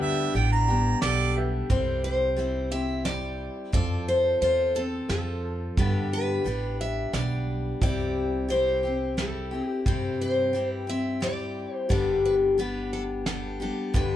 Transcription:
Already playing: D2 G2 D3 G3 B3 D4 G4 B4 D5
0.02 E5
0.34 A1 G3 B3 D4 G4 G5, closed hi-hat
0.52 A#5
0.68 G3 B3 D4 G4
1.01 B1 G3 B3 D4 G4 A4 D5, snare, closed hi-hat
1.36 G4 B4 E5
1.70 C2 C3 G3 C4 E4 G4 C5, kick, closed hi-hat
2.04 C5
2.36 G3 C4 E4 G4, closed hi-hat
2.71 C4 E4 G4 E5
3.05 G3 C4 E4 G4 D5, snare, closed hi-hat
3.72 F2 F3 C4 F4 A4 D5, kick, closed hi-hat
4.08 C5
4.41 E2 C4 F4 A4 C5, closed hi-hat
4.75 C4 F4 A4
5.09 F2 F3 C4 F4 A4, snare, closed hi-hat
5.77 G2 D3 G3 B3 D4 G4 B4, kick, closed hi-hat
6.13 B4
6.44 A1 G3 B3 D4 G4, closed hi-hat
6.81 E5
7.13 B1 G3 B3 D4 G4 D5, snare, closed hi-hat
7.81 C2 C3 G3 C4 E4 G4 D5, kick, closed hi-hat
8.48 G3 C4 E4 G4 C5, closed hi-hat
8.83 C4 E4 G4
9.17 G3 C4 E4 G4 A4, snare, closed hi-hat
9.51 C4 E4 G4
9.67 G4
9.86 G2 C3 G3 C4 E4 G4 C5, kick, closed hi-hat
10.21 C5
10.53 G3 C4 E4 G4, closed hi-hat
10.70 B4
10.87 C4 E4 G4 E5
11.20 G3 C4 E4 G4 D5, snare, closed hi-hat
11.75 C5
11.89 G1 G2 D3 G3 B3 D4 G4 D5, kick, closed hi-hat
12.25 B4
12.58 G3 B3 D4 G4 B4, closed hi-hat
12.93 A4
13.26 G3 B3 D4 G4 A4, snare, closed hi-hat
13.60 G3 B3 D4 G4 A4
13.94 D2 G2 D3 G3 B3 D4 G4 B4, kick, closed hi-hat

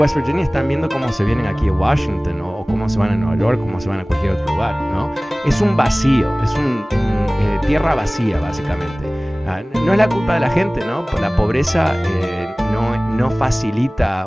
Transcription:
Already playing: E2 E3 C#4 A#4
0.55 E4 C#5
0.90 E4 C5
1.01 G4 E5
1.07 F4 D5
1.26 D2 D3
1.61 D2
1.98 D4 F4 A4
2.68 A1 A3
3.39 D4 F4 A4
4.09 D2 D3 C5
4.14 F4
4.47 D4 A#4
4.80 D4 F4
5.16 E4 C5
5.22 F4 D5
5.31 E4 C5
5.50 A1 A3 F4 D5
5.86 A1 A4 E5
6.20 D4 F4 A4
6.55 F4 D5
6.91 G1 G3 G4 C5
7.28 D4 A#4
7.62 C4 D4 G4 A4 C5
7.70 C4 A4
7.78 C4 A4
7.83 C4 A4
7.91 C4 A4
7.99 C4 A4
8.05 C4 A4
8.13 C4 A4
8.20 C4 A4
8.26 C4 A4
8.33 D2 D3 A4
8.38 C4 A4
8.45 C4
8.49 C4 A4
8.57 C4 A4
8.65 D2 C4 A4
8.73 C4 A4
8.80 C4 A4
8.87 C4 A4
9.04 D4 G4 C5
9.74 A#1 A#3 F4 C5
10.10 D4 A#4
10.45 F4 A#4 D5
10.80 E4 C5
11.07 G4 E5
11.16 F2 F3 F4 D5
11.51 F2
11.67 G4 E5
11.86 F4 A#4 D5 F5
12.04 F4 D5
12.21 G4 E5
12.58 A1 A3 A4 D5
13.29 E4 A4 E5
13.99 E2 E3

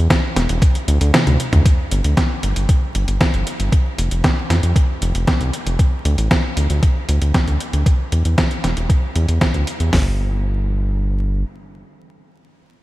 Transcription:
0.10 kick, snare, closed hi-hat
0.36 E1, snare, closed hi-hat
0.49 E1, closed hi-hat
0.62 kick, closed hi-hat
0.75 closed hi-hat
0.88 D2, closed hi-hat
1.01 D2, closed hi-hat
1.14 snare, closed hi-hat, high tom
1.27 D2, closed hi-hat, high tom
1.40 closed hi-hat
1.53 D2, closed hi-hat, mid tom
1.65 kick, closed hi-hat
1.91 G1, closed hi-hat
2.04 D2, closed hi-hat
2.17 kick, snare, closed hi-hat
2.43 G1, closed hi-hat
2.56 G1, closed hi-hat
2.69 kick, closed hi-hat
2.95 G1, closed hi-hat
3.08 G1, closed hi-hat
3.21 kick, snare, closed hi-hat
3.34 G1, closed hi-hat
3.47 closed hi-hat
3.60 G1, closed hi-hat
3.72 kick, closed hi-hat
3.98 F1, closed hi-hat
4.11 F1, closed hi-hat
4.24 kick, snare, closed hi-hat
4.50 F2, snare, closed hi-hat
4.63 F2, closed hi-hat
4.76 kick, closed hi-hat
5.02 F1, closed hi-hat
5.14 F1, closed hi-hat
5.27 kick, snare, closed hi-hat
5.40 C2, closed hi-hat
5.54 closed hi-hat
5.66 F1, closed hi-hat
5.79 kick, closed hi-hat
6.05 D2, closed hi-hat
6.18 A1, closed hi-hat
6.31 kick, snare, closed hi-hat
6.57 D2, closed hi-hat
6.70 D2, closed hi-hat
6.83 kick, closed hi-hat
7.09 D2, closed hi-hat
7.22 D2, closed hi-hat
7.34 kick, snare, closed hi-hat
7.47 D2, closed hi-hat
7.61 closed hi-hat
7.73 D2, closed hi-hat
7.86 kick, closed hi-hat
8.12 E2, closed hi-hat
8.25 E2, closed hi-hat
8.38 kick, snare, closed hi-hat
8.51 closed hi-hat
8.64 E1, snare, closed hi-hat
8.77 E1, closed hi-hat
8.90 kick, closed hi-hat
9.16 E2, closed hi-hat
9.28 E2, closed hi-hat
9.41 kick, snare, closed hi-hat
9.54 D2, closed hi-hat
9.67 closed hi-hat
9.80 E2, closed hi-hat
9.93 G1, kick, snare, open hi-hat

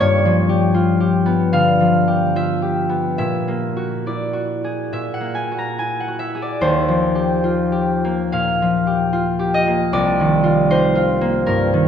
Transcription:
Already playing: F4 D5
0.00 G2 C#5
0.25 F3
0.49 G4
0.74 F4
1.00 G4
1.26 B3
1.53 D3 F5
1.81 F3
2.08 G4
2.36 F4 E5
2.62 G4
2.89 B3
3.18 A#2 E5
3.48 A#3
3.77 F#4
4.06 E4 D5
4.33 F#4
4.64 G#4
4.92 A#2 E5
5.14 F#5
5.20 A#3
5.35 G#5
5.51 F#4
5.58 A#5
5.78 E4 G#5
6.00 F#5
6.08 F#4
6.19 E5
6.35 G#4
6.42 D5
6.61 D#2 C5
6.88 F3
7.15 G4
7.44 F4
7.72 G4
8.05 A#3
8.32 A#2 F5
8.62 F3
8.87 G4
9.13 F4
9.39 G4
9.54 D#5
9.67 A#3
9.93 C2 D5
10.20 D#3
10.44 F4
10.70 D#4 C5
10.95 F4
11.21 A#3
11.46 G2 A#4
11.74 D#3

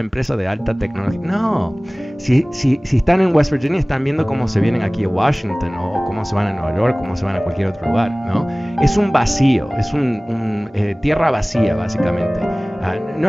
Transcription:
0.59 A#2
1.07 F3
1.52 G3
1.97 D4
2.43 F4
3.31 D4
4.17 A2
4.61 F3
5.05 A3
5.49 C4 A#5
5.73 A5
5.95 F4 G5
6.38 F5
6.63 D#5
6.86 C4 F5
7.34 D5 D#5
7.83 A#2 F5
8.34 F3
8.78 G3 G5
9.27 D4
9.71 F5
11.10 D#5
11.55 A2 D5
11.98 F3 C5
12.20 D#5
12.42 G3 F5
12.87 A3

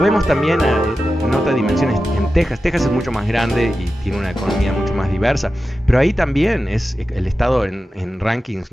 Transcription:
Already playing: F#2 D#4 G4 A#4 D5
0.23 F2 G4 A4 D#5, kick, ride
0.49 A#4
0.60 D2 F3 A3 D#4 G4 C5, kick, hi-hat pedal, ride
0.83 D2 A#4, ride
0.96 D#2 C4 D#4 A4, kick, ride
1.20 G4, ride
1.32 G2 F3 A3 D#4 G4, kick, hi-hat pedal, ride
1.36 G4
1.59 G#3 D4 F4
1.68 F2 G#3 C4 D4, kick, ride
2.05 D2, kick, hi-hat pedal, ride
2.41 G1, kick, ride
2.77 B1 F3 B3 D4, kick, hi-hat pedal, ride
2.90 G1
3.01 F1, ride
3.14 A1, kick, ride
3.37 snare
3.50 A#1 F3 A3 D#4 G4, kick, hi-hat pedal, ride
3.73 ride
3.87 C2, kick, ride
4.11 snare
4.23 A1, hi-hat pedal
4.36 snare
4.46 G#3 D4 G4, snare
4.51 G#3
4.59 A#1, kick, crash
4.65 D4
4.76 G4
4.84 cymbal swell

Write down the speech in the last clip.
vemos también eh, en otras dimensiones en Texas. Texas es mucho más grande y tiene una economía mucho más diversa, pero ahí también es el estado en, rankings